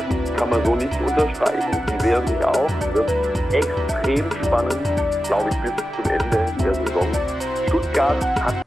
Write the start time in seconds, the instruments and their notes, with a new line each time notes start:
Already playing: analog synth pad C3 D4 E4 B4, soft synth lead E5
0.07 log drum bass D2, tine electric piano C4 E4 F#4, soft synth lead D5, kick, high agogo, shaker
0.13 tine electric piano B4
0.26 shaker
0.38 cross-stick, shaker
0.52 log drum bass D2, high agogo, shaker
0.64 soft synth lead E5, kick, low woodblock, shaker
0.80 shaker
0.91 log drum bass C2, high agogo, shaker
1.07 soft synth lead F#5, shaker
1.19 kick, high agogo, shaker
1.34 shaker
1.46 cross-stick, shaker
1.61 high agogo, shaker
1.67 soft synth lead A5
1.72 log drum bass B1, soft synth lead F#5, kick, low woodblock, shaker
1.88 kick, cross-stick, high agogo, shaker
2.00 log drum bass D2, cross-stick, mid tom, open hi-hat, shaker
2.15 shaker
2.24 log drum bass E2, analog synth pad D3 G3, tine electric piano D4 F#4, soft synth lead E5, kick, high agogo, shaker
2.28 tine electric piano G4 A#4
2.36 tine electric piano B4
2.42 shaker
2.54 cross-stick, shaker
2.68 log drum bass E2, high agogo, shaker
2.81 soft synth lead D5, kick, low woodblock, shaker
2.96 shaker
3.08 log drum bass D2, soft synth lead B4, high agogo, shaker
3.23 shaker
3.35 log drum bass E2, soft synth lead B4, kick, high agogo, shaker
3.50 log drum bass E2, shaker
3.62 cross-stick, shaker
3.77 log drum bass D2, high agogo
3.89 soft synth lead E5, kick, low woodblock, shaker
4.04 kick, cross-stick, high agogo, shaker
4.16 mid tom, shaker
4.31 cross-stick, shaker
4.40 log drum bass E2, tine electric piano D4 E4, soft synth lead D5, kick, high agogo, shaker
4.44 tine electric piano G4 D5
4.58 shaker
4.70 cross-stick, shaker
4.85 log drum bass E2, high agogo, shaker
4.97 soft synth lead D5, kick, low woodblock, shaker
5.12 shaker
5.24 log drum bass D2, high agogo, shaker
5.39 soft synth lead G5, shaker
5.51 kick, high agogo, shaker
5.66 shaker
5.78 cross-stick, shaker
5.93 high agogo
6.05 log drum bass B1, soft synth lead G5, kick, low woodblock, shaker
6.20 kick, cross-stick, high agogo, shaker
6.32 log drum bass E2, cross-stick, mid tom, shaker
6.47 shaker
6.56 log drum bass D2, analog synth pad C3 C4 E4 F#4, tine electric piano C4 E4 F#4, soft synth lead E5, kick, high agogo, shaker
6.62 tine electric piano C5
6.74 shaker
6.86 cross-stick, shaker
7.01 log drum bass D2, high agogo, shaker
7.13 soft synth lead D5, kick, low woodblock, shaker
7.28 shaker
7.40 log drum bass C2, soft synth lead C5, high agogo, shaker
7.56 shaker
7.68 log drum bass D2, soft synth lead C5, kick, high agogo, shaker
7.82 log drum bass D2, shaker
7.94 cross-stick, shaker
8.09 log drum bass C2, high agogo
8.21 soft synth lead F#5, kick, low woodblock, shaker
8.36 kick, cross-stick, high agogo, shaker
8.48 mid tom, shaker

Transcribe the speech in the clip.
Kann man so nicht unterstreichen. Die wehren sich auch. Wird extrem spannend, glaube ich, bis zum Ende der Saison. Stuttgart hat